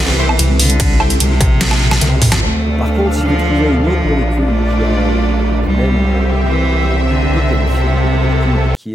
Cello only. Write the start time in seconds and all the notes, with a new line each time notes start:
0.00 E3
0.59 D3
1.20 C3
2.42 A3
3.23 F3
3.84 F3
4.45 A3
5.66 G3
6.47 E3
7.08 D3
7.69 C3